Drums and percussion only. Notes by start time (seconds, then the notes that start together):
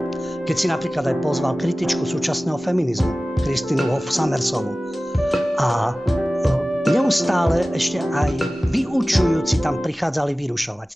3.00 kick, closed hi-hat
3.37 kick, closed hi-hat
3.77 cross-stick, closed hi-hat
4.17 closed hi-hat
4.55 closed hi-hat
4.93 closed hi-hat
5.15 kick
5.31 cross-stick, closed hi-hat
5.70 closed hi-hat
6.08 kick, closed hi-hat
6.45 kick, closed hi-hat
6.85 cross-stick, closed hi-hat
7.24 closed hi-hat
7.47 kick
7.62 closed hi-hat
8.01 closed hi-hat
8.22 kick
8.28 cross-stick
8.39 cross-stick, closed hi-hat
8.63 kick
8.77 closed hi-hat
9.02 closed hi-hat
9.15 kick, closed hi-hat
9.52 kick, closed hi-hat